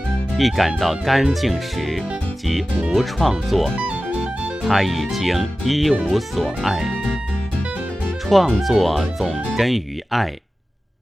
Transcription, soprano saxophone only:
0.04 0.17 G5 loud
0.18 0.30 C5 medium
0.28 0.40 E5 medium
0.41 0.53 G5 medium
0.52 0.66 A5 loud
0.64 0.77 G#5 loud
0.75 0.90 G5 medium
0.89 1.02 F5 loud
1.01 1.12 E5 medium
1.12 1.25 C5 medium
1.24 1.36 B4 medium
1.36 1.49 D5 medium
1.48 1.61 E5 loud
1.61 1.74 C5 medium
1.72 1.87 A4 medium
1.85 1.98 F4 medium
1.97 2.10 E4 medium
2.10 2.17 G4 medium
2.69 2.81 C5 medium
2.83 2.96 A#4 loud
2.94 3.06 B4 loud
3.07 3.19 D4 medium
3.17 3.30 G4 medium
3.31 3.42 B4 medium
3.41 3.55 C5 medium
3.54 3.66 E5 medium
3.65 3.77 G5 medium
3.78 3.91 B5 loud
3.89 4.02 A5 loud
4.02 4.14 G5 medium
4.13 4.25 A5 loud
4.26 4.38 G5 loud
4.37 4.49 A5 loud
4.50 4.63 C5 medium
4.61 4.73 F5 medium
4.74 4.88 A5 loud
4.86 4.96 A#5 medium
4.94 5.04 A5 medium
5.02 5.11 A#5 medium
5.10 5.23 C6 loud
5.23 5.33 A5 loud
5.34 5.42 G5 medium
5.91 6.00 D5 medium
5.99 6.08 B4 medium
6.07 6.20 G4 medium
6.21 6.32 A4 medium
6.31 6.45 B4 medium
6.44 6.56 D5 medium
6.55 6.67 F5 medium
6.67 6.81 A5 loud
6.79 7.51 A#5 loud
7.65 7.78 B4 loud
7.76 7.91 C5 medium
7.90 8.02 F4 medium
8.00 8.15 A4 medium
8.13 8.26 C5 medium
8.24 8.39 D5 medium
8.38 8.50 E5 loud
8.48 8.61 F5 medium
8.60 8.73 G5 loud
8.72 8.84 F#5 loud
8.85 8.98 A4 medium
8.96 9.09 C5 medium
9.08 9.22 E5 medium
9.20 9.35 F#5 loud
9.33 9.45 G5 loud
9.44 9.57 A5 loud
9.58 9.62 B5 loud

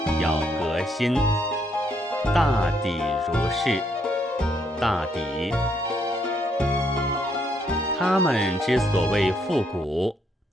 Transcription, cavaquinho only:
0.07 0.39 C#5 medium
0.07 0.40 D#5 medium
0.07 0.41 G5 medium
0.07 0.41 A#5 loud
0.40 0.61 C#5 medium
0.40 0.61 D#5 medium
0.40 0.61 G5 medium
0.40 0.60 A#5 medium
0.62 0.78 D#5 soft
0.62 0.79 G5 soft
0.62 0.79 A#5 medium
0.78 1.15 C#5 medium
0.78 1.15 D#5 medium
0.78 1.15 G5 medium
0.78 1.16 A#5 medium
1.15 1.50 G#4 medium
1.15 1.50 C5 medium
1.15 1.51 D#5 medium
1.15 1.52 G#5 medium
1.51 1.71 G#4 medium
1.51 1.71 C5 medium
1.51 1.72 D#5 medium
1.51 1.72 G#5 medium
1.73 1.89 C5 soft
1.73 1.90 D#5 soft
1.73 1.89 G#5 soft
1.91 2.09 G#4 medium
1.91 2.09 C5 medium
1.91 2.09 D#5 medium
1.91 2.09 G#5 medium
2.11 2.25 C5 soft
2.11 2.26 D#5 soft
2.11 2.26 G#5 soft
2.25 2.60 F4 medium
2.25 2.61 G#4 medium
2.25 2.61 C5 medium
2.25 2.62 F5 medium
2.61 2.97 F4 medium
2.61 2.97 G#4 medium
2.61 2.98 C5 medium
2.61 2.98 F5 medium
2.98 3.32 F4 medium
2.98 3.32 G#4 medium
2.98 3.34 C5 medium
2.98 3.33 F5 medium
3.33 3.67 F4 medium
3.33 3.69 A#4 medium
3.33 3.68 C#5 medium
3.33 3.69 F5 medium
3.68 4.03 F4 medium
3.68 4.04 A#4 medium
3.68 4.03 C#5 medium
3.68 4.04 F5 medium
4.04 4.38 F4 medium
4.04 4.39 A#4 medium
4.04 4.40 C#5 medium
4.04 4.40 F5 medium
4.39 4.76 G4 medium
4.39 4.76 A#4 medium
4.39 4.77 D#5 medium
4.39 4.77 G5 medium
4.77 5.13 G4 medium
4.77 5.13 A#4 medium
4.77 5.14 D#5 medium
4.77 5.14 G5 medium
5.14 5.50 G4 soft
5.14 5.51 A#4 medium
5.14 5.51 D#5 medium
5.14 5.52 G5 medium
5.51 5.88 F4 medium
5.51 5.89 A#4 medium
5.51 5.89 C#5 medium
5.51 5.89 F5 medium
5.90 6.23 F4 medium
5.90 6.24 A#4 medium
5.90 6.24 C#5 medium
5.90 6.24 F5 medium
6.24 6.59 F4 medium
6.24 6.59 A#4 medium
6.24 6.59 C#5 medium
6.24 6.59 F5 medium
6.60 6.95 F4 medium
6.60 6.95 G#4 medium
6.60 6.96 C#5 medium
6.60 6.96 F5 medium
6.96 7.16 F4 medium
6.96 7.15 G#4 medium
6.96 7.15 C#5 medium
6.96 7.13 F5 medium
7.14 7.32 G#4 soft
7.14 7.33 C#5 soft
7.14 7.32 F5 soft
7.33 7.67 F4 medium
7.33 7.69 G#4 medium
7.33 7.69 C#5 medium
7.33 7.69 F5 medium
7.68 8.02 G4 medium
7.68 8.03 A#4 medium
7.68 8.04 D#5 medium
7.68 8.04 G5 medium
8.03 8.40 G4 medium
8.03 8.40 A#4 medium
8.03 8.41 D#5 medium
8.03 8.41 G5 medium
8.41 8.60 G4 medium
8.41 8.60 A#4 medium
8.41 8.59 D#5 medium
8.41 8.59 G5 medium
8.60 8.76 A#4 soft
8.60 8.76 D#5 soft
8.60 8.77 G5 medium
8.76 9.12 C5 medium
8.76 9.12 D#5 medium
8.76 9.13 G#5 medium
8.76 9.14 A#5 medium
9.13 9.50 C5 medium
9.13 9.51 D#5 medium
9.13 9.51 G#5 medium
9.13 9.51 A#5 medium
9.51 9.84 C5 medium
9.51 9.84 D#5 medium
9.51 9.84 G#5 medium
9.51 9.84 A#5 medium

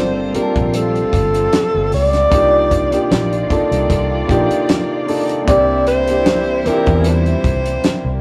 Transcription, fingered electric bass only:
0.00 0.31 G1 medium
0.35 muted fingered electric bass stroke soft
0.56 1.02 A#1 medium
1.13 1.45 G1 medium
1.74 1.89 G1 medium
1.93 2.24 C#2 medium
2.32 2.94 C2 medium
3.11 3.42 A#1 medium
3.71 3.86 C2 loud
3.90 4.21 C2 medium
4.30 4.46 A#1 medium
5.47 6.62 C2 medium
6.66 muted fingered electric bass stroke soft
6.87 7.33 E2 medium
7.44 7.76 C2 medium
8.05 8.19 C2 loud

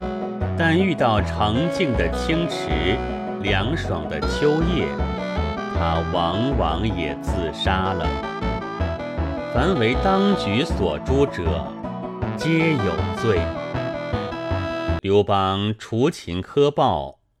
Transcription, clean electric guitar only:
0.03 0.20 B2 medium
0.03 0.20 G#3 medium
0.22 0.39 B2 medium
0.22 0.39 G#3 medium
0.41 0.76 B2 medium
0.41 0.76 F#3 medium
0.79 0.96 B2 medium
0.79 0.97 G#3 medium
0.98 1.15 B2 medium
0.98 1.16 G#3 medium
1.17 1.52 E2 medium
1.17 1.52 B2 medium
1.55 1.73 E2 medium
1.55 1.73 C#3 loud
1.75 1.92 E2 medium
1.75 1.92 C#3 medium
1.94 2.28 E2 medium
1.94 2.28 B2 medium
2.32 2.49 E2 medium
2.32 2.49 C#3 medium
2.51 2.68 E2 medium
2.51 2.68 C#3 medium
2.70 3.04 B2 medium
2.70 3.05 F#3 medium
3.08 3.25 B2 medium
3.08 3.26 G#3 loud
3.27 3.44 B2 medium
3.27 3.45 G#3 medium
3.46 3.80 B2 medium
3.46 3.81 F#3 medium
3.84 4.01 B2 medium
3.84 4.02 G#3 medium
4.03 4.21 B2 medium
4.03 4.21 G#3 medium
4.22 4.57 B2 medium
4.22 4.57 F#3 medium
4.60 4.78 B2 medium
4.60 4.78 G#3 medium
4.80 4.97 B2 medium
4.80 4.97 G#3 medium
4.99 5.33 B2 medium
4.99 5.34 F#3 medium
5.37 5.54 B2 medium
5.37 5.54 G#3 medium
5.56 5.73 B2 medium
5.56 5.74 G#3 medium
5.75 6.10 E2 medium
5.75 6.10 B2 medium
6.13 6.30 E2 medium
6.13 6.31 C#3 loud
6.32 6.49 E2 medium
6.32 6.50 C#3 medium
6.51 6.86 E2 medium
6.51 6.86 B2 medium
6.89 7.07 E2 medium
6.89 7.07 C#3 loud
7.08 7.26 E2 medium
7.08 7.26 C#3 medium
7.28 7.45 A2 medium
7.28 7.45 E3 medium
7.47 7.64 A2 medium
7.47 7.64 E3 medium
7.65 7.83 A2 medium
7.65 7.83 F#3 loud
7.84 8.02 A2 medium
7.84 8.02 E3 medium
8.03 8.21 A2 medium
8.03 8.21 E3 medium
8.22 8.40 A2 medium
8.22 8.40 E3 medium
8.41 8.59 A2 medium
8.41 8.59 F#3 medium
8.60 8.78 A2 medium
8.60 8.78 E3 medium
8.79 8.97 E2 medium
8.79 8.97 B2 medium
8.99 9.16 E2 medium
8.99 9.16 B2 medium
9.18 9.35 E2 medium
9.18 9.35 C#3 loud
9.36 9.54 E2 medium
9.36 9.54 B2 medium
9.56 9.73 E2 medium
9.56 9.73 B2 loud
9.74 9.92 E2 medium
9.74 9.92 B2 medium
9.93 10.11 E2 medium
9.93 10.11 C#3 loud
10.12 10.30 E2 medium
10.12 10.30 B2 medium
10.32 10.49 A2 medium
10.32 10.49 E3 loud
10.50 10.68 A2 medium
10.50 10.68 E3 medium
10.69 10.87 A2 medium
10.69 10.87 F#3 medium
10.88 11.06 A2 medium
10.88 11.06 E3 medium
11.07 11.25 A2 medium
11.07 11.25 E3 medium
11.26 11.44 A2 medium
11.26 11.44 E3 medium
11.46 11.63 A2 medium
11.46 11.63 F#3 medium
11.65 11.82 A2 medium
11.65 11.82 E3 medium
11.83 12.01 B2 medium
11.83 12.01 F#3 medium
12.03 12.20 B2 medium
12.03 12.20 F#3 medium
12.22 12.39 B2 medium
12.22 12.39 G#3 medium
12.41 12.58 B2 medium
12.41 12.58 F#3 medium
12.60 12.77 B2 medium
12.60 12.77 F#3 loud
12.79 12.96 B2 medium
12.79 12.96 F#3 medium
12.98 13.15 B2 medium
12.98 13.15 G#3 medium
13.17 13.34 B2 medium
13.17 13.35 F#3 medium
13.36 13.53 E2 medium
13.36 13.54 B2 medium
13.55 13.72 E2 medium
13.55 13.73 B2 medium
13.75 13.92 E2 medium
13.75 13.92 C#3 medium
13.94 14.10 E2 medium
13.94 14.11 B2 medium
14.12 14.29 E2 medium
14.12 14.30 B2 loud
14.32 14.48 E2 medium
14.32 14.49 B2 medium
14.50 14.67 E2 medium
14.50 14.67 C#3 medium
14.70 14.86 E2 medium
14.70 14.87 B2 medium
14.89 14.99 E2 medium
14.89 14.99 B2 medium

